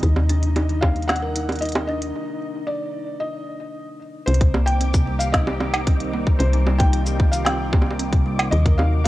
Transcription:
Already playing: D#4 D#5
0.03 D#2 D#4, kick, closed hi-hat
0.16 high bongo
0.29 D4, closed hi-hat
0.43 closed hi-hat
0.56 D#4, closed hi-hat, high bongo
0.69 D#3, closed hi-hat
0.81 A#3 F5, kick, high bongo
0.96 closed hi-hat
1.02 closed hi-hat
1.08 F#5, snare, closed hi-hat, high bongo
1.16 closed hi-hat
1.22 A#4
1.36 D#4, closed hi-hat
1.49 closed hi-hat, high bongo
1.52 closed hi-hat
1.55 closed hi-hat
1.59 D#4 D#5, closed hi-hat
1.62 closed hi-hat
1.65 closed hi-hat
1.69 closed hi-hat
1.72 closed hi-hat
1.75 closed hi-hat, high bongo
1.87 D4 D#5
2.02 closed hi-hat
2.67 D5
3.20 D#5
4.26 C2 D#3 G3 C4 D#4 G4 C5 D6, closed hi-hat
4.34 closed hi-hat
4.41 kick, closed hi-hat
4.54 A#3, high bongo
4.66 G5, closed hi-hat
4.81 C4, closed hi-hat
4.94 C3, kick, closed hi-hat, shaker
5.07 G3
5.19 F5, closed hi-hat, shaker
5.32 D#5, kick, snare, closed hi-hat
5.47 G4, high bongo
5.60 C4, high bongo
5.74 closed hi-hat, cowbell
5.87 C4, kick, closed hi-hat
6.00 closed hi-hat
6.13 A#3
6.27 kick
6.39 C2 C4 F4 C5, closed hi-hat
6.53 C3, closed hi-hat
6.67 G3, high bongo
6.78 G5, kick, closed hi-hat
6.93 closed hi-hat
7.06 G4, closed hi-hat, shaker
7.20 C4, kick
7.31 F5, closed hi-hat, shaker
7.45 C4 G5, snare, closed hi-hat, high bongo
7.73 A#3, kick, high bongo
7.82 high bongo
7.91 high bongo
7.99 C4, closed hi-hat
8.13 C3, kick, closed hi-hat
8.26 G3
8.39 closed hi-hat, cowbell
8.51 D#2 D#3 F#3 A#3 D#4 F#4 D#5, closed hi-hat
8.66 A#4, kick, closed hi-hat
8.78 D#4 F5, high bongo

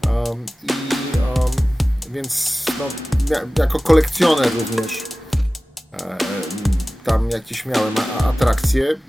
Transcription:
0.04 kick, closed hi-hat
0.26 closed hi-hat
0.48 closed hi-hat
0.70 snare, clap, closed hi-hat
0.92 snare, clap, closed hi-hat
1.14 kick, closed hi-hat
1.36 kick, closed hi-hat
1.41 closed hi-hat
1.47 closed hi-hat
1.52 closed hi-hat
1.58 kick, closed hi-hat
1.80 kick, closed hi-hat
2.02 closed hi-hat
2.24 closed hi-hat
2.46 closed hi-hat
2.68 snare, clap, closed hi-hat
2.90 closed hi-hat
2.98 closed hi-hat
3.05 closed hi-hat
3.12 kick, closed hi-hat
3.20 closed hi-hat
3.27 closed hi-hat
3.34 closed hi-hat
3.56 kick, closed hi-hat
3.79 closed hi-hat
3.86 kick, closed hi-hat
3.93 closed hi-hat
4.01 closed hi-hat
4.08 closed hi-hat
4.15 closed hi-hat
4.23 snare, clap, closed hi-hat, open hi-hat
4.30 closed hi-hat
4.37 closed hi-hat
4.45 snare, clap, closed hi-hat
4.52 closed hi-hat
4.59 closed hi-hat
4.67 closed hi-hat
4.72 closed hi-hat
4.78 cross-stick, closed hi-hat
4.83 closed hi-hat
4.89 closed hi-hat
4.94 closed hi-hat
5.00 closed hi-hat
5.05 closed hi-hat
5.11 closed hi-hat
5.33 kick, closed hi-hat
5.55 closed hi-hat
5.77 closed hi-hat
5.99 closed hi-hat
6.21 snare, clap, closed hi-hat
6.43 closed hi-hat
6.51 closed hi-hat
6.58 closed hi-hat
6.65 kick, closed hi-hat
6.73 closed hi-hat
6.80 closed hi-hat
6.87 closed hi-hat
7.09 kick, closed hi-hat
7.31 closed hi-hat
7.53 closed hi-hat
7.75 snare, clap, closed hi-hat
7.97 snare, clap, closed hi-hat
8.20 kick, closed hi-hat
8.42 kick, closed hi-hat
8.47 closed hi-hat
8.53 closed hi-hat
8.58 closed hi-hat
8.64 kick, closed hi-hat

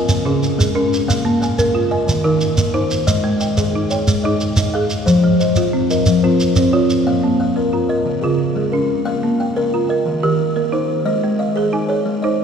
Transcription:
Already playing: D#5 G#5
0.09 C#3, shekere
0.25 C#3 C#4 G#4
0.43 shekere
0.58 G#3 G#4, shekere
0.75 C#4 A#4
0.93 shekere
1.08 A#3 F5, shekere
1.25 A#3
1.42 F5 G#5, shekere
1.59 A#4, shekere
1.75 F4
1.91 D#5 G#5
2.07 D#3, shekere
2.24 D#3 D#4 A#4
2.41 shekere
2.57 A#3, shekere
2.74 D#4 C5
2.91 shekere
3.07 G#3 D#5, shekere
3.24 G#3
3.40 D#5 G5, shekere
3.57 G#4, shekere
3.75 D#4
3.90 C#5 G5, shekere
4.07 G#3, shekere
4.24 D#4 G#4 D#5
4.40 shekere
4.56 D#4 D#5, shekere
4.74 G#4 F5
4.90 shekere
5.06 F3 C5, shekere
5.24 F3
5.40 C5 D#5, shekere
5.56 F4, shekere
5.73 C4
5.90 A#4 D#5, shekere
6.06 F3, shekere
6.23 C4 F4 C5
6.40 shekere
6.56 C4 C5, shekere
6.73 F4 C#5
6.90 shekere
7.07 A#3 F5
7.23 A#3
7.40 F5
7.56 A#4
7.73 F4 A#5
7.89 A#4 D#5
8.05 C#3
8.22 C#3 F4 G#4
8.55 G#3 G#4
8.72 C#4 A#4
9.05 A#3 A#4 F5
9.23 A#3
9.40 F5 G5
9.56 A#4
9.74 F4 A#5
9.89 A#4 D#5
10.06 D#3
10.23 D#3 G4 A#4
10.56 A#3 A#4
10.72 D#4 C5
11.05 G#3 C5 D#5
11.24 G#3
11.39 D#5 F5
11.56 G#4
11.73 D#4 G#5
11.89 G#4 C#5
12.06 G#3
12.22 D#4 C5 D#5

